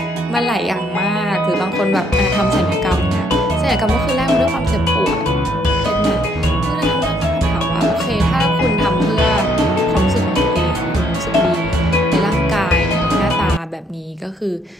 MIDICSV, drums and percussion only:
0, 0, Header, 1, 2, 480
1, 0, Start_track
1, 0, Key_signature, 4, "major"
1, 0, Tempo, 392413
1, 437, Time_signature, 9, 3, 24, 8
1, 16598, End_track
2, 0, Start_track
2, 0, Title_t, "Drums"
2, 198, Note_on_c, 9, 42, 55
2, 320, Note_off_c, 9, 42, 0
2, 1890, Note_on_c, 9, 38, 54
2, 2012, Note_off_c, 9, 38, 0
2, 2128, Note_on_c, 9, 38, 62
2, 2250, Note_off_c, 9, 38, 0
2, 2369, Note_on_c, 9, 38, 88
2, 2492, Note_off_c, 9, 38, 0
2, 2599, Note_on_c, 9, 36, 108
2, 2600, Note_on_c, 9, 49, 120
2, 2722, Note_off_c, 9, 36, 0
2, 2723, Note_off_c, 9, 49, 0
2, 2842, Note_on_c, 9, 42, 72
2, 2855, Note_on_c, 9, 38, 34
2, 2964, Note_off_c, 9, 42, 0
2, 2977, Note_off_c, 9, 38, 0
2, 3084, Note_on_c, 9, 42, 102
2, 3097, Note_on_c, 9, 38, 111
2, 3206, Note_off_c, 9, 42, 0
2, 3220, Note_off_c, 9, 38, 0
2, 3326, Note_on_c, 9, 42, 74
2, 3448, Note_off_c, 9, 42, 0
2, 3562, Note_on_c, 9, 36, 101
2, 3568, Note_on_c, 9, 42, 96
2, 3684, Note_off_c, 9, 36, 0
2, 3691, Note_off_c, 9, 42, 0
2, 3808, Note_on_c, 9, 42, 71
2, 3821, Note_on_c, 9, 38, 36
2, 3930, Note_off_c, 9, 42, 0
2, 3943, Note_off_c, 9, 38, 0
2, 4047, Note_on_c, 9, 42, 94
2, 4060, Note_on_c, 9, 38, 108
2, 4169, Note_off_c, 9, 42, 0
2, 4182, Note_off_c, 9, 38, 0
2, 4278, Note_on_c, 9, 42, 73
2, 4400, Note_off_c, 9, 42, 0
2, 4516, Note_on_c, 9, 42, 74
2, 4639, Note_off_c, 9, 42, 0
2, 4756, Note_on_c, 9, 42, 92
2, 4757, Note_on_c, 9, 36, 111
2, 4879, Note_off_c, 9, 36, 0
2, 4879, Note_off_c, 9, 42, 0
2, 4997, Note_on_c, 9, 42, 70
2, 5120, Note_off_c, 9, 42, 0
2, 5235, Note_on_c, 9, 42, 91
2, 5249, Note_on_c, 9, 38, 111
2, 5358, Note_off_c, 9, 42, 0
2, 5371, Note_off_c, 9, 38, 0
2, 5478, Note_on_c, 9, 42, 74
2, 5601, Note_off_c, 9, 42, 0
2, 5713, Note_on_c, 9, 36, 112
2, 5715, Note_on_c, 9, 42, 92
2, 5836, Note_off_c, 9, 36, 0
2, 5838, Note_off_c, 9, 42, 0
2, 5952, Note_on_c, 9, 42, 68
2, 6074, Note_off_c, 9, 42, 0
2, 6191, Note_on_c, 9, 42, 94
2, 6204, Note_on_c, 9, 38, 100
2, 6313, Note_off_c, 9, 42, 0
2, 6327, Note_off_c, 9, 38, 0
2, 6432, Note_on_c, 9, 42, 71
2, 6554, Note_off_c, 9, 42, 0
2, 6668, Note_on_c, 9, 42, 71
2, 6790, Note_off_c, 9, 42, 0
2, 6904, Note_on_c, 9, 57, 97
2, 6908, Note_on_c, 9, 36, 114
2, 7027, Note_off_c, 9, 57, 0
2, 7030, Note_off_c, 9, 36, 0
2, 7148, Note_on_c, 9, 42, 74
2, 7161, Note_on_c, 9, 38, 36
2, 7270, Note_off_c, 9, 42, 0
2, 7284, Note_off_c, 9, 38, 0
2, 7389, Note_on_c, 9, 42, 104
2, 7402, Note_on_c, 9, 38, 118
2, 7511, Note_off_c, 9, 42, 0
2, 7525, Note_off_c, 9, 38, 0
2, 7626, Note_on_c, 9, 42, 73
2, 7749, Note_off_c, 9, 42, 0
2, 7865, Note_on_c, 9, 42, 100
2, 7868, Note_on_c, 9, 36, 110
2, 7987, Note_off_c, 9, 42, 0
2, 7991, Note_off_c, 9, 36, 0
2, 8105, Note_on_c, 9, 42, 76
2, 8227, Note_off_c, 9, 42, 0
2, 8342, Note_on_c, 9, 42, 94
2, 8355, Note_on_c, 9, 38, 105
2, 8464, Note_off_c, 9, 42, 0
2, 8478, Note_off_c, 9, 38, 0
2, 8586, Note_on_c, 9, 42, 76
2, 8599, Note_on_c, 9, 38, 33
2, 8708, Note_off_c, 9, 42, 0
2, 8722, Note_off_c, 9, 38, 0
2, 8822, Note_on_c, 9, 42, 72
2, 8945, Note_off_c, 9, 42, 0
2, 9063, Note_on_c, 9, 42, 98
2, 9069, Note_on_c, 9, 36, 112
2, 9186, Note_off_c, 9, 42, 0
2, 9191, Note_off_c, 9, 36, 0
2, 9308, Note_on_c, 9, 42, 70
2, 9430, Note_off_c, 9, 42, 0
2, 9552, Note_on_c, 9, 42, 90
2, 9566, Note_on_c, 9, 38, 112
2, 9675, Note_off_c, 9, 42, 0
2, 9688, Note_off_c, 9, 38, 0
2, 9792, Note_on_c, 9, 42, 67
2, 9806, Note_on_c, 9, 38, 36
2, 9915, Note_off_c, 9, 42, 0
2, 9928, Note_off_c, 9, 38, 0
2, 10030, Note_on_c, 9, 36, 108
2, 10034, Note_on_c, 9, 42, 86
2, 10048, Note_on_c, 9, 38, 36
2, 10153, Note_off_c, 9, 36, 0
2, 10156, Note_off_c, 9, 42, 0
2, 10170, Note_off_c, 9, 38, 0
2, 10277, Note_on_c, 9, 42, 72
2, 10399, Note_off_c, 9, 42, 0
2, 10530, Note_on_c, 9, 38, 63
2, 10652, Note_off_c, 9, 38, 0
2, 10767, Note_on_c, 9, 38, 76
2, 10889, Note_off_c, 9, 38, 0
2, 11011, Note_on_c, 9, 38, 102
2, 11133, Note_off_c, 9, 38, 0
2, 11232, Note_on_c, 9, 36, 116
2, 11234, Note_on_c, 9, 55, 83
2, 11234, Note_on_c, 9, 57, 91
2, 11354, Note_off_c, 9, 36, 0
2, 11356, Note_off_c, 9, 55, 0
2, 11356, Note_off_c, 9, 57, 0
2, 11472, Note_on_c, 9, 42, 76
2, 11595, Note_off_c, 9, 42, 0
2, 11716, Note_on_c, 9, 42, 103
2, 11729, Note_on_c, 9, 38, 116
2, 11838, Note_off_c, 9, 42, 0
2, 11851, Note_off_c, 9, 38, 0
2, 11955, Note_on_c, 9, 42, 75
2, 11969, Note_on_c, 9, 38, 36
2, 12078, Note_off_c, 9, 42, 0
2, 12091, Note_off_c, 9, 38, 0
2, 12191, Note_on_c, 9, 42, 99
2, 12192, Note_on_c, 9, 36, 104
2, 12313, Note_off_c, 9, 42, 0
2, 12314, Note_off_c, 9, 36, 0
2, 12431, Note_on_c, 9, 42, 72
2, 12553, Note_off_c, 9, 42, 0
2, 12666, Note_on_c, 9, 42, 101
2, 12679, Note_on_c, 9, 38, 113
2, 12788, Note_off_c, 9, 42, 0
2, 12802, Note_off_c, 9, 38, 0
2, 12912, Note_on_c, 9, 42, 70
2, 12925, Note_on_c, 9, 38, 35
2, 13034, Note_off_c, 9, 42, 0
2, 13047, Note_off_c, 9, 38, 0
2, 13149, Note_on_c, 9, 42, 68
2, 13271, Note_off_c, 9, 42, 0
2, 13389, Note_on_c, 9, 42, 93
2, 13390, Note_on_c, 9, 36, 106
2, 13511, Note_off_c, 9, 42, 0
2, 13512, Note_off_c, 9, 36, 0
2, 13632, Note_on_c, 9, 42, 73
2, 13754, Note_off_c, 9, 42, 0
2, 13870, Note_on_c, 9, 42, 91
2, 13883, Note_on_c, 9, 38, 108
2, 13992, Note_off_c, 9, 42, 0
2, 14006, Note_off_c, 9, 38, 0
2, 14112, Note_on_c, 9, 42, 73
2, 14234, Note_off_c, 9, 42, 0
2, 14345, Note_on_c, 9, 42, 92
2, 14348, Note_on_c, 9, 36, 109
2, 14467, Note_off_c, 9, 42, 0
2, 14470, Note_off_c, 9, 36, 0
2, 14586, Note_on_c, 9, 42, 73
2, 14600, Note_on_c, 9, 38, 36
2, 14709, Note_off_c, 9, 42, 0
2, 14722, Note_off_c, 9, 38, 0
2, 14821, Note_on_c, 9, 42, 100
2, 14834, Note_on_c, 9, 38, 110
2, 14943, Note_off_c, 9, 42, 0
2, 14956, Note_off_c, 9, 38, 0
2, 15065, Note_on_c, 9, 42, 78
2, 15188, Note_off_c, 9, 42, 0
2, 15302, Note_on_c, 9, 42, 70
2, 15425, Note_off_c, 9, 42, 0
2, 15546, Note_on_c, 9, 36, 115
2, 15546, Note_on_c, 9, 49, 97
2, 15668, Note_off_c, 9, 36, 0
2, 15668, Note_off_c, 9, 49, 0
2, 15787, Note_on_c, 9, 42, 76
2, 15909, Note_off_c, 9, 42, 0
2, 16029, Note_on_c, 9, 42, 104
2, 16042, Note_on_c, 9, 38, 105
2, 16151, Note_off_c, 9, 42, 0
2, 16165, Note_off_c, 9, 38, 0
2, 16270, Note_on_c, 9, 42, 81
2, 16392, Note_off_c, 9, 42, 0
2, 16508, Note_on_c, 9, 42, 103
2, 16511, Note_on_c, 9, 36, 106
2, 16598, Note_off_c, 9, 36, 0
2, 16598, Note_off_c, 9, 42, 0
2, 16598, End_track
0, 0, End_of_file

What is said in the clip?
มันหลายอย่างมากหรือบางคนแบบทำศัลยกรรมอย่างเงี้ยศัลยกรรมก็คือแลกมาด้วยความเจ็บปวดเก็ตไหมมันเลยทำให้เราตั้งคำถามว่า โอเค ถ้าคุณทำเพื่อความรู้สึกของตัวเองอะคุณรู้สึกดีในร่างกายในหน้าตาแบบนี้ก็คือ